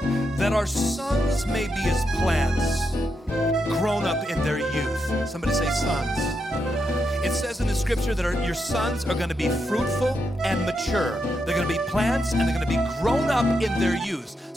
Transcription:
Already playing: accordion C#5
0.02 upright bass C#2, steel-string acoustic guitar C#3 E3 A#3 C#4 G4
0.38 steel-string acoustic guitar C#3 E3 A#3 C#4 G4
0.75 steel-string acoustic guitar C#3 E3 A#3 C#4 G4
1.10 upright bass G1, steel-string acoustic guitar D3 F3 B3 D4 G4, accordion D5
1.34 accordion F5
1.45 upright bass G1, steel-string acoustic guitar D3 F3 B3 D4 G4
1.71 accordion G5
1.83 upright bass F1, steel-string acoustic guitar D3 F3 B3 D4 G4, accordion A5
2.06 accordion G#5
2.18 upright bass E1, steel-string acoustic guitar E3 B3 D4 G#4
2.56 steel-string acoustic guitar E3 B3 D4 G#4
2.92 steel-string acoustic guitar E3 B3 D4 G#4
3.27 upright bass A1, steel-string acoustic guitar E3 G3 C4 E4 A4, accordion C5
3.53 accordion E5
3.65 steel-string acoustic guitar E3 G3 C4 E4 A4
3.88 accordion F5
4.00 steel-string acoustic guitar E3 G3 C4 E4 A4, accordion G5
4.24 accordion E5
4.35 upright bass D2, steel-string acoustic guitar D3 A3 C4 F#4 A4, accordion D5
4.59 accordion C5
4.72 steel-string acoustic guitar D3 A3 C4 F#4 A4
5.08 steel-string acoustic guitar D3 A3 C4 F#4 A4
5.44 upright bass G1, steel-string acoustic guitar D3 F3 B3 D4 G4, accordion D5
5.67 accordion F5
5.81 steel-string acoustic guitar D3 F3 B3 D4 G4
6.02 accordion G5
6.16 steel-string acoustic guitar D3 F3 B3 D4 G4, accordion A5
6.39 accordion G5
6.51 upright bass D2, steel-string acoustic guitar D3 F3 B3 D4 G4, accordion E5
6.65 accordion C5
6.74 accordion D5
6.88 steel-string acoustic guitar D3 F3 B3 D4 G4
7.24 steel-string acoustic guitar D3 F3 B3 D4 G4
7.59 upright bass G1, steel-string acoustic guitar D3 F3 B3 D4 G4
7.96 steel-string acoustic guitar D3 F3 B3 D4 G4
8.31 steel-string acoustic guitar D3 F3 B3 D4 G4, accordion F5
8.55 accordion E5
8.69 upright bass D2, steel-string acoustic guitar D3 F3 B3 D4 G4, accordion D5
8.92 accordion B4
9.05 steel-string acoustic guitar D3 F3 B3 D4 G4
9.42 steel-string acoustic guitar D3 F3 B3 D4 G4, accordion B4
9.66 accordion C5
9.78 upright bass G1, steel-string acoustic guitar D3 F3 B3 D4 G4, accordion D5
10.02 accordion G5
10.14 steel-string acoustic guitar D3 F3 B3 D4 G4
10.39 accordion E5
10.50 steel-string acoustic guitar D3 F3 B3 D4 G4
10.74 accordion F5
10.86 upright bass D2, steel-string acoustic guitar D3 F3 B3 D4 G4, accordion E5
11.10 accordion D5
11.23 steel-string acoustic guitar D3 F3 B3 D4 G4
11.47 accordion D5
11.58 steel-string acoustic guitar D3 F3 B3 D4 G4
11.94 upright bass C2, steel-string acoustic guitar C3 G3 A#3 E4 G4, accordion E5
12.32 steel-string acoustic guitar C3 G3 A#3 E4 G4, accordion G5
12.55 accordion F5
12.67 steel-string acoustic guitar C3 G3 A#3 E4 G4, accordion E5
13.02 upright bass C#2, steel-string acoustic guitar C#3 E3 A#3 C#4 G4, accordion E5
13.39 steel-string acoustic guitar C#3 E3 A#3 C#4 G4
13.63 accordion G5
13.75 steel-string acoustic guitar C#3 E3 A#3 C#4 G4
14.00 accordion A5

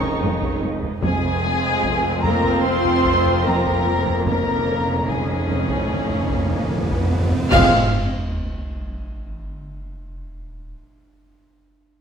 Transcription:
Already playing: double bass section F1, cello section F2, trombone section D#3 G#3, viola section G#3 D#4, french horn section C#4, violin section C#5 C#6
0.02 taiko low
0.22 cello section F2
0.42 taiko
0.63 cello section F2
0.82 taiko low
1.02 double bass section F1, cello section F2, trombone section F3 C4, french horn section G#3, viola section C4 F4, violin section G#4 G#5, taiko, riser
1.44 cello section F2
1.84 cello section F2, taiko
2.23 cello section F2, french horn section A#3, violin section A#4 A#5, taiko low
2.44 taiko
2.64 cello section F2, french horn section C4, violin section C5 C6
2.85 taiko low
3.05 cello section F2, taiko
3.25 taiko low
3.46 cello section F2, french horn section A#3, violin section A#4 A#5
3.66 taiko
3.87 cello section F2
4.06 taiko low
4.26 cello section F2, timpani F2, trombone section D#3 C#4, french horn section A#3, viola section C#4 D#4, violin section A#4 A#5, taiko
4.34 timpani F2
4.42 timpani F2
4.50 timpani F2
4.57 timpani F2
4.64 timpani F2, cello section F2
4.72 timpani F2
4.80 timpani F2
4.87 timpani F2
4.94 timpani F2
5.02 timpani F2
5.08 cello section F2, timpani F2, french horn section G#3, violin section G#4 G#5, taiko
5.16 timpani F2
5.24 timpani F2
5.32 timpani F2
5.39 timpani F2
5.47 timpani F2, cello section F2, taiko low
5.55 timpani F2
5.62 timpani F2
5.69 timpani F2, taiko
5.77 timpani F2
5.85 timpani F2
5.90 cello section F2, timpani F2
5.99 timpani F2
6.07 timpani F2, taiko low
6.15 timpani F2
6.23 timpani F2
6.30 cello section F2, timpani F2, taiko
6.38 timpani F2
6.45 timpani F2
6.50 timpani F2, taiko low
6.60 timpani F2
6.68 timpani F2, cello section F2
6.75 timpani F2
6.83 timpani F2
6.90 timpani F2, taiko
6.97 timpani F2
7.05 timpani F2
7.11 cello section F2, timpani F2
7.20 timpani F2
7.28 timpani F2, taiko low
7.36 timpani F2
7.43 timpani F2
7.51 double bass section F1, cello section F2, timpani F2, trombone section C3 G#3, viola section C4 G#4, french horn section F4, violin section F5 F6, concert bass drum, taiko, crash, sub drop

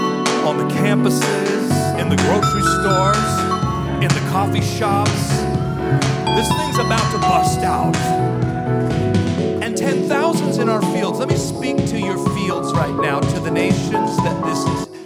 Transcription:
Already playing: analog synth pad D3 F#3 A3 B3 F#4, synth bell C#6
0.02 grand piano B3 D4 A4
0.26 grand piano B3 D4 A4, clap
0.50 grand piano B3 D4 A4
0.74 grand piano B3 D4 A4
0.98 grand piano B3 D4 F#4
1.22 grand piano B3 D4 A4, clap
1.46 grand piano B3 D4 A4, clap
1.70 fingered electric bass F#1, analog synth pad C#3 F#3 A3 E4, grand piano A3 E4 F#4
1.94 grand piano A3 E4 G#4
2.07 fingered electric bass F#2
2.18 grand piano A3 E4 F#4, clap
2.42 fingered electric bass C#2, grand piano A3 E4 F#4, synth bell E6
2.66 grand piano A3 E4 F#4, synth bell F#6
2.90 fingered electric bass C#2, grand piano A3 E4 F#4, synth bell E6
3.14 grand piano A3 E4 F#4, clap
3.27 fingered electric bass F#1
3.38 grand piano A3 E4 F#4, clap
3.51 synth bell C#6
3.62 fingered electric bass C#2, analog synth pad C#3 F3 G#3 F4 G#4, grand piano G#3 C#4 F4, kick
3.86 grand piano G#3 C#4 F4
3.99 fingered electric bass C#3
4.10 grand piano G#3 C#4 F4, kick, clap
4.34 fingered electric bass G#1, grand piano G#3 C#4 F4
4.58 grand piano G#3 C#4 F4, kick
4.82 fingered electric bass G#1, grand piano G#3 C#4 F4
5.07 grand piano G#3 C#4 F4, kick, clap
5.19 fingered electric bass C#2
5.30 fingered electric bass C#2, analog synth pad F#3 A3 E4 F#4, grand piano A3 E4 F#4, clap
5.55 kick
5.78 grand piano A3 E4 F#4
5.91 fingered electric bass C#3
6.02 grand piano A3 E4 F#4, kick, clap
6.26 fingered electric bass C#2, grand piano A3 E4 F#4, synth bell A5
6.50 grand piano A3 E4 F#4, synth bell B5, kick
6.74 fingered electric bass C#2, grand piano A3 E4 F#4, synth bell C#6
6.98 grand piano A3 E4 F#4, synth bell C#6, kick, clap
7.11 fingered electric bass D#2
7.22 grand piano A3 E4 F#4, synth bell F#5, clap
7.46 fingered electric bass E2, analog synth pad B2 E3, grand piano B3 E4 F#4, kick
7.70 grand piano B3 E4 G#4
7.83 fingered electric bass E3
7.94 grand piano B3 E4 F#4, kick, clap
8.18 fingered electric bass B1, grand piano B3 E4 A4
8.42 grand piano B3 E4 F#4, kick
8.66 fingered electric bass B1, grand piano B3 E4 A4
8.90 fingered electric bass G#2, grand piano B3 E4 F#4, kick, snare
9.14 fingered electric bass F#2, grand piano B3 E4 F#4, snare
9.27 snare
9.38 analog synth pad C#3 F#3 A3 E4 F#4, grand piano A3 E4 F#4, clean electric guitar E4 A4 C#5, snare
9.51 muted clean electric guitar stroke
9.62 grand piano A3 E4 F#4, muted clean electric guitar stroke
9.75 clean electric guitar E4 A4 C#5
9.86 grand piano A3 E4 F#4, snare
9.99 muted clean electric guitar stroke
10.10 grand piano A3 E4 F#4, clean electric guitar E4 A4 C#5, synth bell A5
10.23 muted clean electric guitar stroke
10.34 grand piano A3 E4 G#4, synth bell B5, muted clean electric guitar stroke, snare
10.47 clean electric guitar E4 A4 C#5
10.58 grand piano A3 E4 G#4, synth bell C#6, muted clean electric guitar stroke
10.71 muted clean electric guitar stroke
10.82 grand piano A3 E4 F#4, synth bell A5, muted clean electric guitar stroke, snare
10.95 clean electric guitar E4 A4 C#5
11.06 grand piano A3 E4 G#4, synth bell B5, muted clean electric guitar stroke
11.19 muted clean electric guitar stroke
11.30 analog synth pad C#3 F3 G#3 F4 G#4, grand piano C#4 F4 G#4, clean electric guitar F4 G#4 C#5, kick, snare
11.43 muted clean electric guitar stroke
11.54 grand piano C#4 F4 G#4, muted clean electric guitar stroke
11.67 clean electric guitar F4 G#4 C#5
11.78 grand piano C#4 F4 G#4, kick, snare
11.91 muted clean electric guitar stroke
12.02 grand piano C#4 F4 G#4, clean electric guitar F4 G#4 C#5, synth bell B5
12.15 muted clean electric guitar stroke
12.26 grand piano C#4 F4 G#4, synth bell C#6, kick, snare
12.39 muted clean electric guitar stroke
12.50 grand piano C#4 F4 G#4, clean electric guitar F4 G#4 C#5, synth bell D6
12.63 muted clean electric guitar stroke
12.74 grand piano C#4 F4 B4, synth bell B5, muted clean electric guitar stroke, kick, snare
12.87 muted clean electric guitar stroke
12.98 grand piano C#3 E4 F#4 A4, analog synth pad F#3 A3 E4 A4, clean electric guitar E4 A4 C#5, synth bell C#6
13.11 clean electric guitar E4 A4 C#5
13.22 clean electric guitar E4 A4 C#5, kick, snare, closed hi-hat
13.35 muted clean electric guitar stroke, closed hi-hat
13.46 grand piano C#3 E4 F#4 A4, muted clean electric guitar stroke
13.58 clean electric guitar E4 A4 C#5, closed hi-hat
13.70 grand piano E4 F#4 A4, kick, snare, closed hi-hat
13.83 muted clean electric guitar stroke, closed hi-hat
13.94 grand piano C#3 E4 F#4 A4, clean electric guitar E4 A4 C#5, synth bell A5
14.07 muted clean electric guitar stroke, closed hi-hat
14.18 grand piano C#3 E4 A4, synth bell B5, muted clean electric guitar stroke, kick, snare, closed hi-hat
14.30 clean electric guitar E4 A4 C#5, closed hi-hat
14.42 grand piano C#3 E4 F#4 G#4, synth bell C#6, muted clean electric guitar stroke
14.55 muted clean electric guitar stroke, closed hi-hat
14.66 grand piano C#3 E4 F#4 A4, synth bell B5, muted clean electric guitar stroke, kick, snare, closed hi-hat
14.79 muted clean electric guitar stroke, closed hi-hat

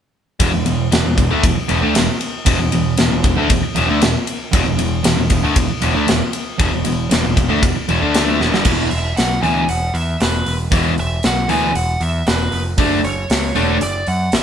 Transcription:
0.40 picked electric bass E1, overdriven electric guitar E2 B2, kick, ride
0.53 picked electric bass E1, overdriven electric guitar E2 B2
0.66 picked electric bass E1, overdriven electric guitar E2 B2, ride
0.92 picked electric bass E1, overdriven electric guitar E2 B2, snare, ride
1.05 picked electric bass E1, overdriven electric guitar E2 B2
1.17 picked electric bass E1, overdriven electric guitar E2 B2, kick, ride
1.31 picked electric bass D2, overdriven electric guitar D3 A3
1.43 picked electric bass E1, overdriven electric guitar E2 B2, kick, ride
1.56 muted distorted electric guitar stroke, muted overdriven electric guitar stroke, muted picked electric bass stroke
1.69 picked electric bass E1, overdriven electric guitar E2 B2, ride
1.82 picked electric bass D2, overdriven electric guitar D3 A3
1.95 picked electric bass E1, overdriven electric guitar E2 B2, snare, ride
2.21 ride
2.46 picked electric bass E1, overdriven electric guitar E2 B2, kick, ride
2.60 picked electric bass E1, overdriven electric guitar E2 B2
2.72 picked electric bass E1, overdriven electric guitar E2 B2, ride
2.97 picked electric bass E1, overdriven electric guitar E2 B2, snare, ride
3.11 picked electric bass E1, overdriven electric guitar E2 B2
3.24 picked electric bass E1, overdriven electric guitar E2 B2, kick, ride
3.37 picked electric bass D2, overdriven electric guitar D3 A3
3.50 picked electric bass E1, overdriven electric guitar E2 B2, kick, ride
3.62 muted distorted electric guitar stroke, muted overdriven electric guitar stroke, muted picked electric bass stroke
3.76 picked electric bass E1, overdriven electric guitar E2 B2, ride
3.90 picked electric bass D2, overdriven electric guitar D3 A3
4.01 picked electric bass E1, overdriven electric guitar E2 B2, snare, ride
4.27 ride
4.53 picked electric bass E1, overdriven electric guitar E2 B2, kick, ride
4.67 picked electric bass E1, overdriven electric guitar E2 B2
4.79 picked electric bass E1, overdriven electric guitar E2 B2, ride
5.04 picked electric bass E1, overdriven electric guitar E2 B2, snare, ride
5.18 picked electric bass E1, overdriven electric guitar E2 B2
5.30 picked electric bass E1, overdriven electric guitar E2 B2, kick, ride
5.44 picked electric bass D2, overdriven electric guitar D3 A3
5.56 picked electric bass E1, overdriven electric guitar E2 B2, kick, ride
5.70 muted distorted electric guitar stroke, muted picked electric bass stroke, muted overdriven electric guitar stroke
5.82 picked electric bass E1, overdriven electric guitar E2 B2, ride
5.95 picked electric bass D2, overdriven electric guitar D3 A3
6.08 picked electric bass E1, overdriven electric guitar E2 B2, snare, ride
6.33 ride
6.59 picked electric bass E1, overdriven electric guitar E2 B2, kick, ride
6.73 picked electric bass E1, overdriven electric guitar E2 B2
6.85 picked electric bass E1, overdriven electric guitar E2 B2, ride
7.11 picked electric bass E1, overdriven electric guitar E2 B2, snare, ride
7.24 picked electric bass E1, overdriven electric guitar E2 B2
7.37 picked electric bass E1, overdriven electric guitar E2 B2, kick, ride
7.49 picked electric bass D2, overdriven electric guitar D3 A3
7.62 picked electric bass E1, overdriven electric guitar E2 B2, kick, ride
7.76 muted overdriven electric guitar stroke, muted distorted electric guitar stroke, muted picked electric bass stroke
7.89 picked electric bass E1, overdriven electric guitar E2 B2, ride
8.01 picked electric bass D2, overdriven electric guitar D3 A3 D4
8.14 snare, ride
8.27 picked electric bass D2, overdriven electric guitar D3 A3
8.40 picked electric bass E1, overdriven electric guitar E2 B2, snare
8.53 picked electric bass G1, overdriven electric guitar G2 D3, snare
8.65 picked electric bass E1, overdriven electric guitar E2 B2 E3, kick, crash
8.90 picked electric bass E1, lead electric guitar E5, open hi-hat
9.17 picked electric bass B1, lead electric guitar F#5, snare, open hi-hat
9.42 picked electric bass D2, overdriven electric guitar E2 B2 E3, lead electric guitar G#5, open hi-hat
9.68 picked electric bass E1, lead electric guitar F#5, open hi-hat
9.94 picked electric bass E2, lead electric guitar E5, open hi-hat
10.20 picked electric bass E1, lead electric guitar B4, snare, open hi-hat
10.46 picked electric bass E1, open hi-hat
10.72 picked electric bass E1, overdriven electric guitar E2 B2 E3, kick, open hi-hat
10.98 picked electric bass E1, lead electric guitar E5, open hi-hat
11.23 picked electric bass B1, lead electric guitar F#5, snare, open hi-hat
11.49 picked electric bass D2, overdriven electric guitar E2 B2 E3, lead electric guitar G#5, open hi-hat
11.75 picked electric bass E1, lead electric guitar F#5, open hi-hat
12.00 picked electric bass E2, lead electric guitar E5, open hi-hat
12.27 picked electric bass E1, lead electric guitar B4, snare, open hi-hat
12.52 picked electric bass F1, open hi-hat
12.78 picked electric bass F#1, overdriven electric guitar D3 A3 D4, kick, open hi-hat
13.04 picked electric bass F#1, lead electric guitar C#5, open hi-hat
13.30 picked electric bass C#2, snare, open hi-hat
13.56 picked electric bass E1, overdriven electric guitar D3 A3 D4, open hi-hat
13.81 picked electric bass F#1, lead electric guitar D5, open hi-hat
14.07 picked electric bass F#2, lead electric guitar F#5, open hi-hat
14.32 picked electric bass G#1, lead electric guitar E5, snare, open hi-hat

